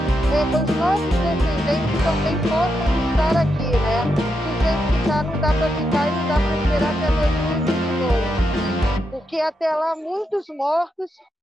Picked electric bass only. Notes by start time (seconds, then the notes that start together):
0.08 C2
0.24 C2
0.53 C2
0.68 D#2
1.12 F2
1.40 D#2
1.55 D#2
1.83 C2
1.99 G1
2.27 G1
2.42 A#1
2.87 C2
3.15 A#1
3.30 G1
3.58 G1
3.73 G1
4.02 G1
4.17 A#1
4.61 C2
4.89 A#1
5.04 G1
5.34 G1
5.48 D#2
5.78 D#2
5.93 F2
6.36 G2
6.65 F2
6.79 F2
7.08 D#2
7.23 D#2
7.51 D#2
7.66 F2
8.10 G2
8.39 F2
8.53 F2
8.82 G1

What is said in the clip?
eh, os nossos descendentes também possam estar aqui, né? do jeito que está, não dá para ficar e não dá para esperar até 2022. Porque até lá, muitos mortos